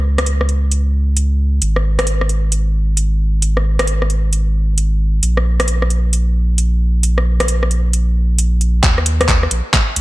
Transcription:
Already playing: sub bass C#2
0.18 cross-stick, closed hi-hat
0.26 closed hi-hat
0.41 cross-stick
0.49 closed hi-hat
0.72 closed hi-hat
1.17 closed hi-hat
1.62 sub bass G#1, closed hi-hat
1.76 cross-stick
1.99 cross-stick, closed hi-hat
2.07 closed hi-hat
2.21 cross-stick
2.29 closed hi-hat
2.52 closed hi-hat
2.97 closed hi-hat
3.42 closed hi-hat
3.57 cross-stick
3.79 cross-stick, closed hi-hat
3.87 closed hi-hat
4.02 cross-stick
4.10 closed hi-hat
4.33 closed hi-hat
4.78 closed hi-hat
5.23 sub bass A#1, closed hi-hat
5.37 cross-stick
5.60 cross-stick, closed hi-hat
5.68 closed hi-hat
5.82 cross-stick
5.90 closed hi-hat
6.13 closed hi-hat
6.58 closed hi-hat
7.03 closed hi-hat
7.18 cross-stick
7.40 cross-stick, closed hi-hat
7.48 closed hi-hat
7.63 cross-stick
7.71 closed hi-hat
7.93 closed hi-hat
8.38 closed hi-hat
8.61 closed hi-hat
8.83 sub bass D#2, kick, clap, closed hi-hat
8.98 cross-stick
9.06 closed hi-hat
9.21 cross-stick, closed hi-hat
9.29 kick, clap, closed hi-hat
9.43 cross-stick
9.51 sub bass A#1, closed hi-hat
9.74 kick, clap, closed hi-hat
9.96 sub bass C#2, closed hi-hat

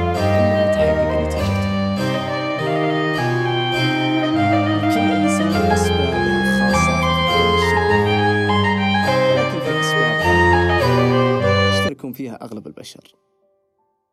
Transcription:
Already playing: harpsichord F2 D4 F4 G#4, cello F2, violin F4, flute F5
0.14 cello G2, harpsichord G2 C4 D#4 G4, violin G4, flute D#5
0.78 cello D#2, harpsichord D#2, violin A#4
1.10 violin C5
1.37 cello G2, harpsichord B3 D4 G4, violin D5
1.41 harpsichord G2
1.96 cello C3, harpsichord C4 D#4 G4, flute D#4, violin C5
2.02 harpsichord C3
2.15 violin D#5
2.30 violin D5
2.58 harpsichord D#3, cello D#3, flute G4, violin D#5
2.67 violin F5
2.76 violin D#5
2.83 violin F5
2.90 violin D#5
3.14 harpsichord D4 G4
3.18 harpsichord B2, cello B2, flute F4, violin G#5
3.46 violin G5
3.72 harpsichord C4 D#4 C5
3.77 harpsichord C3, cello C3, flute D#4
4.23 violin D#5
4.36 harpsichord G#2, cello G#2, violin F5
4.53 violin D5
4.66 violin D#5
4.83 violin F5
4.96 harpsichord G2, cello G2, violin G5
5.10 violin F5
5.24 violin D5
5.40 violin D#5
5.50 harpsichord C4 F4 C5, violin F5
5.54 harpsichord F2, cello F2, flute G#4
5.70 violin G#5
5.84 violin G5
6.13 harpsichord C2, cello C2, flute F4, violin G#5
6.43 flute C5
6.68 harpsichord C4 G4 C5
6.73 harpsichord E2, cello E2, violin D6
7.03 violin C6
7.27 cello F2, harpsichord F4 G#4 C5
7.32 harpsichord F2, flute G#4
7.61 violin A#5
7.76 violin G#5
7.89 harpsichord G#2, cello G#2, violin A#5
8.07 violin G5
8.19 violin G#5
8.47 harpsichord G2, cello G2, violin C6
8.64 violin A#5
8.79 violin G5
8.94 violin G#5
9.03 harpsichord C3 D#4 G#4 C5
9.07 cello C3, violin C5, flute C5
9.37 violin D5
9.65 harpsichord D#3, cello D#3, flute A#4, violin D#5
9.95 flute G#4
10.19 harpsichord D4 G#4 D5
10.24 cello F2, harpsichord F2, flute F4, violin A#5
10.53 violin G#5
10.70 violin D#5
10.79 cello B2, harpsichord D4 G4 D5
10.83 harpsichord B2, flute G4, violin B4
10.98 violin D5
11.12 violin C5
11.41 cello G2, harpsichord G2, flute B4, violin D5
11.71 flute D5

